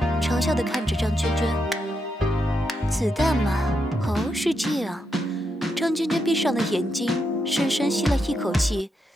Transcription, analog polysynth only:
0.01 0.79 G3 medium
0.01 0.79 A#3 medium
0.01 0.79 D#4 medium
0.01 0.79 F4 loud
1.23 1.92 G3 medium
1.23 1.92 A#3 medium
1.23 1.92 D#4 medium
1.23 1.92 G4 loud
2.20 2.89 G#3 medium
2.20 2.90 C4 medium
2.20 2.90 D#4 medium
2.20 2.90 G4 medium
3.18 3.87 G#3 medium
3.18 3.87 B3 medium
3.18 3.87 C#4 medium
3.18 3.87 F4 medium
4.16 4.85 F#3 medium
4.16 4.85 A#3 medium
4.16 4.85 C#4 medium
4.16 4.85 F4 medium
5.13 5.82 F#3 medium
5.13 5.82 A#3 medium
5.13 5.82 C#4 medium
5.13 5.82 F4 medium
6.11 6.80 G#3 medium
6.11 6.80 C4 medium
6.11 6.80 D#4 medium
6.11 6.80 F4 medium
7.08 7.77 G#3 medium
7.08 7.77 C4 medium
7.08 7.77 D#4 medium
7.08 7.77 F4 loud
7.81 8.60 G3 medium
7.81 8.60 A#3 medium
7.81 8.60 D#4 medium
7.81 8.60 F4 loud

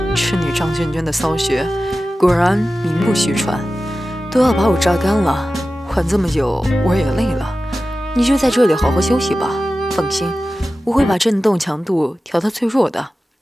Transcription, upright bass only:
0.10 1.86 A#1 medium
1.92 muted upright bass stroke soft
2.27 4.40 A#1 medium
4.44 5.86 D#2 medium
5.90 6.24 C#2 soft
6.28 6.61 A#1 soft
6.63 8.41 G#1 medium
8.45 muted upright bass stroke soft
8.81 10.58 D#2 medium
10.60 10.95 D#2 medium
10.97 11.13 F2 medium

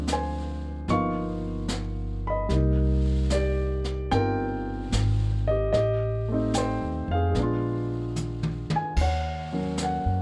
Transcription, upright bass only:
0.00 0.84 D2 medium
0.88 2.46 G1 medium
2.49 4.07 C2 medium
4.12 4.89 G1 medium
4.93 5.69 G#1 medium
5.73 6.77 A1 medium
6.81 7.06 D#2 medium
7.08 7.33 F2 medium
7.35 8.67 A#1 medium
8.73 muted upright bass stroke soft
8.97 10.00 D#2 medium
10.05 10.22 F#2 soft

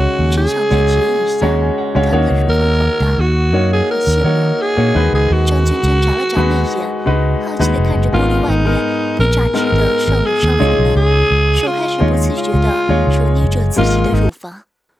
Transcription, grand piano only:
0.00 0.67 C#3 medium
0.00 0.61 G#3 medium
0.00 0.61 C#4 medium
0.00 0.61 F#4 medium
0.00 0.61 C#5 medium
0.70 1.35 G#3 medium
0.70 1.35 C#4 medium
0.70 1.35 F#4 medium
0.70 1.35 C#5 medium
1.42 1.90 G#3 medium
1.42 1.90 C#4 medium
1.42 1.90 F#4 medium
1.42 1.90 C#5 medium
1.42 1.59 A#5 medium
1.61 1.77 G#5 medium
1.78 1.94 F#5 medium
1.95 2.13 G#3 medium
1.95 2.13 C#4 medium
1.95 2.11 F#4 medium
1.95 2.11 C#5 medium
1.95 2.12 F5 medium
2.12 3.15 D#3 medium
2.12 3.40 A#3 medium
2.12 3.40 D#4 medium
2.12 3.40 F#4 medium
2.12 3.40 C#5 loud
3.53 4.17 A#3 medium
3.53 4.17 D#4 medium
3.53 4.18 F#4 medium
3.53 4.18 C#5 medium
4.24 4.72 A#3 medium
4.24 4.72 D#4 medium
4.24 4.72 F#4 medium
4.24 4.73 C#5 medium
4.77 4.95 A#3 medium
4.77 4.93 D#4 medium
4.77 4.94 F#4 medium
4.77 4.96 C#5 medium
4.95 5.97 D#3 medium
4.95 6.22 G#3 medium
4.95 6.22 D#4 medium
4.95 6.23 F#4 medium
4.95 6.23 B4 medium
6.36 7.00 G#3 medium
6.36 7.00 D#4 medium
6.36 7.00 F#4 medium
6.36 7.01 B4 medium
7.06 7.54 G#3 medium
7.06 7.54 D#4 medium
7.06 7.55 F#4 medium
7.06 7.55 B4 medium
7.59 8.07 G#3 medium
7.59 8.08 D#4 medium
7.59 8.08 F#4 medium
7.59 8.08 B4 medium
8.12 9.15 G#2 medium
8.12 8.60 G#3 medium
8.12 8.61 B3 medium
8.12 8.61 D#4 medium
8.12 8.61 A#4 medium
8.65 9.45 G#3 medium
8.65 9.45 B3 medium
8.65 9.45 D#4 medium
8.65 9.46 A#4 medium
9.54 10.58 G#3 medium
9.54 10.60 B3 medium
9.54 10.58 D#4 medium
9.54 10.60 A#4 medium
10.59 11.62 C#3 medium
10.59 11.87 G#3 medium
10.59 11.87 D#4 medium
10.59 11.87 F4 medium
10.59 11.88 C#5 medium
12.00 12.80 G#3 medium
12.00 12.80 D#4 medium
12.00 12.81 F4 medium
12.00 12.81 C#5 medium
12.89 13.69 G#3 medium
12.89 13.69 D#4 medium
12.89 13.69 F4 medium
12.89 13.69 C#5 medium
13.76 14.29 G#2 medium
13.76 14.25 G#3 medium
13.76 14.25 A#3 medium
13.76 14.25 D#4 medium
13.76 14.26 A#4 medium

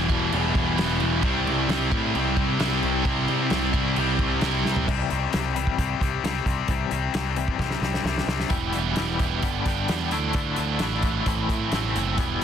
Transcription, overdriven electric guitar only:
0.00 0.12 E3 medium
0.00 0.11 G3 medium
0.08 0.76 E3 medium
0.08 0.76 G3 medium
0.08 0.77 B3 medium
0.08 0.79 E4 medium
0.76 1.20 E3 medium
0.76 1.22 G3 medium
0.76 1.22 B3 medium
0.76 1.25 E4 medium
1.21 1.94 C3 medium
1.21 1.93 G3 medium
1.21 1.92 C4 medium
1.25 1.91 E4 loud
1.91 2.58 C3 medium
1.91 2.60 G3 medium
1.91 2.61 C4 medium
1.91 2.62 E4 medium
2.59 3.03 C3 medium
2.59 3.04 G3 medium
2.59 3.06 C4 medium
2.59 3.07 E4 medium
3.03 3.71 C3 medium
3.03 3.71 G3 medium
3.03 3.72 C4 medium
3.08 3.72 E4 loud
3.73 4.41 C3 medium
3.73 4.41 G3 medium
3.73 4.41 C4 medium
3.73 4.40 E4 medium
4.42 4.86 C3 medium
4.42 4.86 G3 medium
4.42 4.87 C4 medium
4.46 4.88 E4 medium
8.50 8.74 E3 medium
8.50 8.74 G3 medium
8.50 8.75 B3 medium
8.50 8.75 E4 medium
8.75 8.96 E3 medium
8.75 8.96 G3 medium
8.75 8.97 B3 medium
8.75 8.97 E4 medium
8.97 9.19 E3 medium
8.97 9.19 G3 medium
8.97 9.20 B3 medium
8.97 9.21 E4 medium
9.20 9.42 E3 medium
9.20 9.42 G3 medium
9.20 9.43 B3 medium
9.20 9.43 E4 medium
9.43 9.64 G2 medium
9.43 9.66 D3 medium
9.43 9.66 G3 medium
9.43 9.67 B3 medium
9.43 9.67 D4 medium
9.66 9.87 G2 medium
9.66 9.88 D3 medium
9.66 9.88 G3 medium
9.66 9.88 B3 medium
9.66 9.89 D4 medium
9.88 10.10 G2 medium
9.88 10.10 D3 medium
9.88 10.11 G3 medium
9.88 10.11 B3 medium
9.88 10.11 D4 medium
10.11 10.32 D3 medium
10.11 10.33 E3 medium
10.11 10.34 A3 medium
10.11 10.34 D4 medium
10.33 10.57 D3 medium
10.33 10.58 E3 medium
10.33 10.58 A3 loud
10.33 10.59 D4 medium
10.58 10.79 D3 medium
10.58 10.79 E3 medium
10.58 10.80 A3 medium
10.58 10.81 D4 medium
10.80 11.01 D3 medium
10.80 11.01 E3 medium
10.80 11.02 A3 medium
10.80 11.03 D4 loud
11.02 11.25 D3 medium
11.02 11.24 E3 medium
11.02 11.25 A3 medium
11.02 11.26 D4 medium
11.25 11.48 A2 medium
11.25 11.48 E3 medium
11.25 11.49 A3 medium
11.25 11.50 C4 medium
11.25 11.51 E4 medium
11.50 11.71 A2 medium
11.50 11.71 E3 medium
11.50 11.72 A3 medium
11.50 11.73 C4 medium
11.50 11.74 E4 medium
11.72 11.94 A2 medium
11.72 11.95 E3 medium
11.72 11.96 A3 medium
11.72 11.96 C4 loud
11.72 11.97 E4 loud
11.96 12.17 A2 medium
11.96 12.17 E3 medium
11.96 12.18 A3 medium
11.96 12.18 C4 medium
11.96 12.19 E4 medium
12.18 12.40 E3 medium
12.18 12.41 G3 medium
12.18 12.42 B3 medium
12.18 12.42 E4 loud

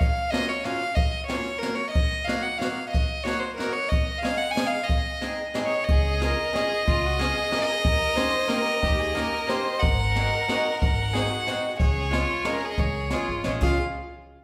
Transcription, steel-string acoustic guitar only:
0.32 0.49 F#3 medium
0.32 0.50 A#3 medium
0.32 0.50 C#4 medium
0.32 0.50 F4 medium
0.64 0.81 F#3 medium
0.64 0.81 A#3 soft
0.64 0.82 C#4 medium
0.64 0.82 F4 medium
1.28 1.47 F#3 medium
1.28 1.47 A#3 medium
1.28 1.47 C#4 medium
1.28 1.47 F4 medium
1.61 1.79 F#3 medium
1.61 1.80 A#3 soft
1.61 1.80 C#4 soft
1.61 1.80 F4 medium
2.27 2.45 F#3 medium
2.27 2.45 A#3 soft
2.27 2.46 D#4 medium
2.27 2.46 F#4 medium
2.59 2.77 F#3 soft
2.59 2.78 A#3 soft
2.59 2.78 D#4 soft
2.59 2.78 F#4 medium
3.25 3.42 F#3 medium
3.25 3.43 A#3 medium
3.25 3.43 D#4 soft
3.25 3.43 F#4 medium
3.58 3.75 F#3 medium
3.58 3.75 A#3 soft
3.58 3.76 D#4 soft
3.58 3.76 F#4 medium
4.22 4.40 G#3 medium
4.22 4.41 C#4 medium
4.22 4.41 D#4 medium
4.22 4.41 G#4 medium
4.56 4.73 G#3 soft
4.56 4.73 C#4 medium
4.56 4.74 D#4 soft
4.56 4.74 G#4 medium
5.21 5.39 G#3 medium
5.21 5.39 C4 soft
5.21 5.40 D#4 medium
5.21 5.40 G#4 medium
5.54 5.72 G#3 medium
5.54 5.72 C4 medium
5.54 5.72 D#4 medium
5.54 5.73 G#4 medium
6.20 6.37 G#3 medium
6.20 6.38 C#4 medium
6.20 6.38 F4 medium
6.20 6.39 G#4 medium
6.53 6.70 G#3 medium
6.53 6.71 C#4 medium
6.53 6.71 F4 soft
6.53 6.71 G#4 medium
7.19 7.36 G#3 medium
7.19 7.36 C#4 medium
7.19 7.36 F4 medium
7.19 7.37 G#4 medium
7.51 7.69 G#3 medium
7.51 7.69 C#4 medium
7.51 7.69 F4 soft
7.51 7.69 G#4 medium
8.16 8.33 A#3 medium
8.16 8.34 C#4 medium
8.16 8.34 D#4 medium
8.16 8.34 G4 medium
8.48 8.66 A#3 medium
8.48 8.66 C#4 medium
8.48 8.66 D#4 medium
8.48 8.67 G4 medium
9.15 9.33 A#3 medium
9.15 9.33 C#4 medium
9.15 9.33 D#4 medium
9.15 9.33 G4 medium
9.47 9.66 A#3 medium
9.47 9.66 C#4 medium
9.47 9.66 D#4 medium
9.47 9.67 G4 medium
10.15 10.33 G#3 medium
10.15 10.33 C4 soft
10.15 10.33 D#4 medium
10.15 10.34 F#4 medium
10.48 10.65 G#3 medium
10.48 10.66 C4 medium
10.48 10.66 D#4 medium
10.48 10.66 F#4 medium
11.13 11.31 G#3 medium
11.13 11.31 C4 soft
11.13 11.31 D#4 medium
11.13 11.31 F#4 medium
11.47 11.64 G#3 medium
11.47 11.64 C4 medium
11.47 11.64 D#4 medium
11.47 11.64 F#4 medium
12.11 12.28 G#3 medium
12.11 12.29 C#4 medium
12.11 12.29 F4 medium
12.11 12.30 G#4 medium
12.45 12.62 G#3 medium
12.45 12.62 C#4 medium
12.45 12.63 F4 medium
12.45 12.63 G#4 medium
13.11 13.28 G#3 medium
13.11 13.29 C#4 medium
13.11 13.29 F4 medium
13.11 13.29 G#4 medium
13.44 13.62 G#3 medium
13.44 13.62 C#4 medium
13.44 13.62 F4 soft
13.44 13.61 G#4 medium
13.62 13.78 G#3 medium
13.62 13.77 C#4 soft
13.62 13.77 F4 medium
13.62 13.77 G#4 medium

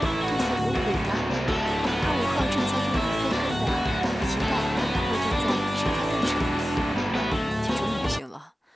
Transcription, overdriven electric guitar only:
0.06 0.21 E4 medium
0.06 0.23 E5 medium
0.23 0.90 F#4 medium
0.23 0.95 F#5 medium
1.49 1.83 A3 medium
1.49 1.86 A4 medium
1.87 2.20 B3 medium
1.87 2.23 B4 medium
2.22 2.39 C#4 medium
2.22 2.39 C#5 medium
2.40 2.90 D4 medium
2.40 2.97 D5 medium
2.96 3.29 E4 medium
2.96 3.32 E5 loud
3.32 3.48 D4 medium
3.32 3.50 D5 medium
3.51 4.00 F#4 medium
3.51 4.01 F#5 loud
4.43 4.75 A3 medium
4.43 4.78 A4 medium
4.78 5.11 B3 medium
4.78 5.15 B4 loud
5.14 5.30 C#4 medium
5.14 5.32 C#5 loud
5.32 5.48 D4 medium
5.32 5.50 D5 medium
5.51 6.92 D4 medium
5.51 6.92 D5 medium
7.15 7.31 B3 medium
7.15 7.32 B4 medium
7.32 7.66 A3 medium
7.32 7.69 A4 medium
7.69 8.02 C#4 medium
7.69 8.06 C#5 medium
8.06 8.20 D4 medium
8.06 8.20 D5 medium

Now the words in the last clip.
肚子鼓鼓的。而吴昊正在用一根根的皮带把它固定在沙发凳上面。你终于醒了，